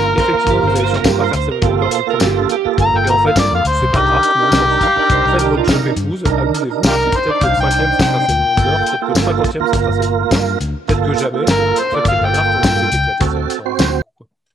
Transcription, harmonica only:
0, 0, Header, 1, 2, 480
1, 0, Start_track
1, 0, Key_signature, -2, "minor"
1, 0, Tempo, 579151
1, 1348, Time_signature, 4, 2, 24, 8
1, 11620, End_track
2, 0, Start_track
2, 0, Title_t, "Harmonica"
2, 0, Program_c, 0, 22
2, 0, Note_on_c, 0, 70, 87
2, 843, Note_off_c, 0, 70, 0
2, 2331, Note_on_c, 0, 82, 89
2, 2466, Note_on_c, 0, 79, 72
2, 2478, Note_off_c, 0, 82, 0
2, 2553, Note_off_c, 0, 79, 0
2, 2569, Note_on_c, 0, 82, 80
2, 2682, Note_off_c, 0, 82, 0
2, 2703, Note_on_c, 0, 77, 66
2, 2792, Note_off_c, 0, 77, 0
2, 2810, Note_on_c, 0, 74, 61
2, 2923, Note_off_c, 0, 74, 0
2, 2941, Note_on_c, 0, 77, 76
2, 3030, Note_off_c, 0, 77, 0
2, 3046, Note_on_c, 0, 72, 72
2, 3290, Note_on_c, 0, 67, 100
2, 3303, Note_off_c, 0, 72, 0
2, 4684, Note_off_c, 0, 67, 0
2, 5696, Note_on_c, 0, 65, 64
2, 5696, Note_on_c, 0, 67, 64
2, 5696, Note_on_c, 0, 70, 91
2, 5752, Note_off_c, 0, 65, 0
2, 5754, Note_off_c, 0, 67, 0
2, 5934, Note_on_c, 0, 72, 78
2, 5947, Note_off_c, 0, 70, 0
2, 6061, Note_on_c, 0, 74, 77
2, 6073, Note_off_c, 0, 72, 0
2, 6170, Note_on_c, 0, 77, 85
2, 6182, Note_off_c, 0, 74, 0
2, 6282, Note_off_c, 0, 77, 0
2, 6301, Note_on_c, 0, 79, 85
2, 6626, Note_off_c, 0, 79, 0
2, 6643, Note_on_c, 0, 79, 94
2, 7565, Note_off_c, 0, 79, 0
2, 9534, Note_on_c, 0, 70, 83
2, 9772, Note_on_c, 0, 72, 74
2, 9784, Note_off_c, 0, 70, 0
2, 9905, Note_on_c, 0, 74, 66
2, 9918, Note_off_c, 0, 72, 0
2, 9993, Note_off_c, 0, 74, 0
2, 10014, Note_on_c, 0, 77, 83
2, 10151, Note_on_c, 0, 79, 74
2, 10163, Note_off_c, 0, 77, 0
2, 10472, Note_off_c, 0, 79, 0
2, 10495, Note_on_c, 0, 79, 78
2, 10947, Note_off_c, 0, 79, 0
2, 11620, End_track
0, 0, End_of_file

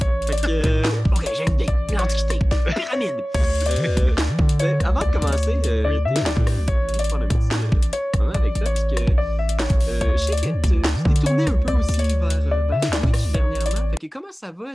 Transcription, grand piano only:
0, 0, Header, 1, 2, 480
1, 0, Start_track
1, 0, Tempo, 416667
1, 13, Time_signature, 4, 2, 24, 8
1, 16096, End_track
2, 0, Start_track
2, 0, Title_t, "Grand piano"
2, 0, Program_c, 0, 0
2, 15, Note_on_c, 0, 73, 100
2, 353, Note_off_c, 0, 73, 0
2, 373, Note_on_c, 0, 74, 80
2, 1407, Note_off_c, 0, 74, 0
2, 1456, Note_on_c, 0, 73, 81
2, 1906, Note_off_c, 0, 73, 0
2, 1933, Note_on_c, 0, 74, 101
2, 2272, Note_off_c, 0, 74, 0
2, 2295, Note_on_c, 0, 73, 81
2, 2858, Note_off_c, 0, 73, 0
2, 2894, Note_on_c, 0, 74, 89
2, 3079, Note_off_c, 0, 74, 0
2, 3134, Note_on_c, 0, 76, 80
2, 3319, Note_off_c, 0, 76, 0
2, 3374, Note_on_c, 0, 73, 78
2, 3825, Note_off_c, 0, 73, 0
2, 3853, Note_on_c, 0, 73, 116
2, 4192, Note_off_c, 0, 73, 0
2, 4216, Note_on_c, 0, 74, 81
2, 5248, Note_off_c, 0, 74, 0
2, 5295, Note_on_c, 0, 73, 85
2, 5745, Note_off_c, 0, 73, 0
2, 5774, Note_on_c, 0, 74, 118
2, 6112, Note_off_c, 0, 74, 0
2, 6134, Note_on_c, 0, 73, 81
2, 6698, Note_off_c, 0, 73, 0
2, 6734, Note_on_c, 0, 74, 83
2, 6918, Note_off_c, 0, 74, 0
2, 6972, Note_on_c, 0, 76, 85
2, 7158, Note_off_c, 0, 76, 0
2, 7216, Note_on_c, 0, 74, 81
2, 7666, Note_off_c, 0, 74, 0
2, 7695, Note_on_c, 0, 73, 100
2, 8033, Note_off_c, 0, 73, 0
2, 8055, Note_on_c, 0, 74, 81
2, 9088, Note_off_c, 0, 74, 0
2, 9134, Note_on_c, 0, 73, 85
2, 9585, Note_off_c, 0, 73, 0
2, 9613, Note_on_c, 0, 74, 107
2, 9951, Note_off_c, 0, 74, 0
2, 9975, Note_on_c, 0, 73, 83
2, 10538, Note_off_c, 0, 73, 0
2, 10573, Note_on_c, 0, 74, 90
2, 10758, Note_off_c, 0, 74, 0
2, 10815, Note_on_c, 0, 76, 80
2, 10999, Note_off_c, 0, 76, 0
2, 11054, Note_on_c, 0, 73, 78
2, 11505, Note_off_c, 0, 73, 0
2, 11533, Note_on_c, 0, 73, 114
2, 11871, Note_off_c, 0, 73, 0
2, 11893, Note_on_c, 0, 74, 82
2, 12927, Note_off_c, 0, 74, 0
2, 12974, Note_on_c, 0, 73, 86
2, 13425, Note_off_c, 0, 73, 0
2, 13454, Note_on_c, 0, 74, 116
2, 13792, Note_off_c, 0, 74, 0
2, 13814, Note_on_c, 0, 73, 83
2, 14377, Note_off_c, 0, 73, 0
2, 14415, Note_on_c, 0, 74, 87
2, 14599, Note_off_c, 0, 74, 0
2, 14654, Note_on_c, 0, 76, 85
2, 14839, Note_off_c, 0, 76, 0
2, 14894, Note_on_c, 0, 74, 81
2, 15345, Note_off_c, 0, 74, 0
2, 15373, Note_on_c, 0, 73, 102
2, 15711, Note_off_c, 0, 73, 0
2, 15733, Note_on_c, 0, 74, 78
2, 16096, Note_off_c, 0, 74, 0
2, 16096, End_track
0, 0, End_of_file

